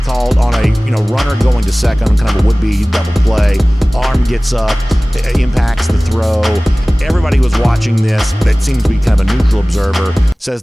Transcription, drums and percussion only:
0.09 closed hi-hat medium
0.15 closed hi-hat medium
0.20 closed hi-hat medium
0.26 closed hi-hat soft
0.31 kick loud
0.31 closed hi-hat medium
0.42 closed hi-hat medium
0.53 clap medium
0.53 closed hi-hat medium
0.64 kick loud
0.64 closed hi-hat medium
0.75 closed hi-hat medium
0.97 closed hi-hat medium
1.08 closed hi-hat medium
1.19 clap loud
1.19 closed hi-hat medium
1.30 closed hi-hat medium
1.41 kick loud
1.41 closed hi-hat medium
1.52 closed hi-hat medium
1.63 closed hi-hat medium
1.68 closed hi-hat medium
1.73 closed hi-hat medium
1.79 closed hi-hat medium
1.84 kick loud
1.84 closed hi-hat medium
2.06 kick loud
2.06 closed hi-hat medium
2.17 closed hi-hat medium
2.28 clap medium
2.28 closed hi-hat medium
2.39 kick loud
2.39 closed hi-hat medium
2.50 closed hi-hat medium
2.72 open hi-hat medium
2.83 closed hi-hat medium
2.94 clap loud
2.94 closed hi-hat medium
3.05 closed hi-hat medium
3.16 kick loud
3.16 closed hi-hat medium
3.27 closed hi-hat medium
3.38 kick loud
3.38 closed hi-hat medium
3.43 closed hi-hat medium
3.49 closed hi-hat medium
3.54 closed hi-hat medium
3.60 kick loud
3.60 closed hi-hat medium
3.82 kick loud
3.82 closed hi-hat medium
3.92 closed hi-hat medium
4.03 clap medium
4.03 closed hi-hat medium
4.14 kick loud
4.14 closed hi-hat medium
4.25 closed hi-hat medium
4.47 closed hi-hat medium
4.58 closed hi-hat medium
4.69 clap loud
4.69 closed hi-hat medium
4.80 closed hi-hat medium
4.91 kick loud
4.91 closed hi-hat medium
5.02 closed hi-hat medium
5.13 closed hi-hat medium
5.18 closed hi-hat medium
5.24 closed hi-hat medium
5.29 closed hi-hat medium
5.35 kick loud
5.35 closed hi-hat medium
5.57 kick loud
5.57 closed hi-hat medium
5.68 closed hi-hat medium
5.79 clap medium
5.79 closed hi-hat medium
5.89 kick loud
5.89 closed hi-hat medium
6.01 closed hi-hat medium
6.11 closed hi-hat medium
6.22 open hi-hat medium
6.33 closed hi-hat medium
6.44 clap loud
6.44 closed hi-hat medium
6.55 closed hi-hat medium
6.66 kick loud
6.66 closed hi-hat medium
6.77 closed hi-hat medium
6.88 kick loud
6.88 closed hi-hat medium
6.99 closed hi-hat medium
7.10 kick loud
7.10 closed hi-hat medium
7.32 kick loud
7.32 closed hi-hat medium
7.43 closed hi-hat medium
7.54 clap medium
7.54 closed hi-hat medium
7.65 kick loud
7.65 closed hi-hat medium
7.76 closed hi-hat medium
7.98 closed hi-hat medium
8.09 closed hi-hat medium
8.19 clap loud
8.19 closed hi-hat medium
8.30 closed hi-hat medium
8.41 kick loud
8.41 closed hi-hat medium
8.52 closed hi-hat medium
8.63 closed hi-hat medium
8.69 closed hi-hat medium
8.74 closed hi-hat medium
8.80 closed hi-hat medium
8.85 kick loud
8.85 closed hi-hat medium
9.07 kick loud
9.07 closed hi-hat medium
9.18 closed hi-hat medium
9.29 clap medium
9.29 closed hi-hat medium
9.40 kick loud
9.40 closed hi-hat medium
9.51 closed hi-hat medium
9.73 open hi-hat medium
9.84 closed hi-hat medium
9.95 clap loud
9.95 closed hi-hat medium
10.06 closed hi-hat medium
10.17 kick loud
10.17 closed hi-hat medium
10.28 closed hi-hat medium

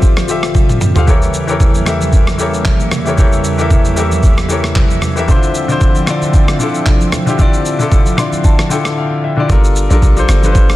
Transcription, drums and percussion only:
0.02 kick loud
0.02 shaker medium
0.17 cross-stick medium
0.17 high conga medium
0.17 shaker soft
0.28 shaker loud
0.43 cross-stick medium
0.43 shaker medium
0.55 kick medium
0.55 high tom medium
0.55 high conga medium
0.55 low conga medium
0.55 shaker medium
0.69 mid tom medium
0.69 high conga medium
0.69 shaker soft
0.81 mid tom medium
0.81 high conga medium
0.81 low conga medium
0.81 shaker medium
0.96 floor tom medium
0.96 shaker medium
1.08 kick loud
1.08 low conga medium
1.08 shaker medium
1.22 shaker medium
1.34 shaker medium
1.48 shaker medium
1.60 kick loud
1.60 low conga medium
1.60 shaker medium
1.74 high conga medium
1.74 shaker medium
1.86 cross-stick medium
1.86 shaker medium
2.01 high conga medium
2.01 shaker medium
2.13 kick loud
2.13 shaker medium
2.27 cross-stick loud
2.27 high conga medium
2.27 shaker medium
2.39 shaker loud
2.54 shaker medium
2.65 kick medium
2.65 clap medium
2.65 high conga medium
2.65 low conga medium
2.65 shaker medium
2.80 high conga medium
2.80 shaker soft
2.91 cross-stick loud
2.91 high conga medium
2.91 low conga medium
2.91 shaker medium
3.06 shaker medium
3.18 kick loud
3.18 low conga medium
3.18 shaker medium
3.32 shaker medium
3.44 shaker loud
3.59 shaker soft
3.70 kick loud
3.70 low conga medium
3.70 shaker medium
3.85 high conga medium
3.85 shaker medium
3.97 shaker medium
4.11 high conga medium
4.11 shaker medium
4.23 kick loud
4.23 shaker medium
4.38 cross-stick loud
4.38 high conga medium
4.38 shaker soft
4.50 shaker loud
4.64 cross-stick loud
4.64 shaker medium
4.76 kick medium
4.76 clap medium
4.76 high conga medium
4.76 low conga medium
4.76 shaker medium
4.90 high conga medium
4.90 shaker soft
5.02 cross-stick medium
5.02 high conga medium
5.02 low conga medium
5.02 shaker medium
5.17 shaker medium
5.28 kick loud
5.28 low conga medium
5.28 shaker medium
5.43 shaker medium
5.55 shaker loud
5.69 shaker medium
5.81 kick loud
5.81 low conga medium
5.81 shaker medium
5.95 high conga medium
5.95 shaker medium
6.07 cross-stick loud
6.07 shaker medium
6.22 high conga medium
6.22 shaker medium
6.34 kick loud
6.34 shaker medium
6.48 cross-stick loud
6.48 high conga medium
6.48 shaker medium
6.60 shaker medium
6.75 shaker medium
6.86 kick medium
6.86 clap medium
6.86 high conga medium
6.86 low conga medium
6.86 shaker medium
7.01 high conga medium
7.01 shaker soft
7.12 cross-stick loud
7.12 high conga medium
7.12 low conga medium
7.12 shaker medium
7.27 shaker medium
7.39 kick loud
7.39 low conga medium
7.39 shaker medium
7.53 shaker medium
7.65 shaker loud
7.80 shaker medium
7.92 kick loud
7.92 low conga medium
7.92 shaker medium
8.06 high conga medium
8.06 shaker medium
8.18 cross-stick loud
8.18 shaker medium
8.33 high conga medium
8.33 shaker medium
8.44 kick loud
8.44 shaker medium
8.59 cross-stick medium
8.59 high conga medium
8.59 shaker soft
8.71 shaker loud
8.85 cross-stick loud
8.85 shaker medium
9.49 kick loud
9.49 low conga medium
9.49 shaker medium
9.64 shaker medium
9.76 shaker loud
9.90 high conga medium
9.90 shaker medium
10.02 kick loud
10.02 low conga medium
10.02 shaker medium
10.17 high conga medium
10.17 shaker medium
10.29 cross-stick loud
10.29 shaker medium
10.43 high conga medium
10.43 shaker medium
10.55 kick loud
10.55 shaker medium
10.69 cross-stick loud
10.69 high conga medium
10.69 shaker medium

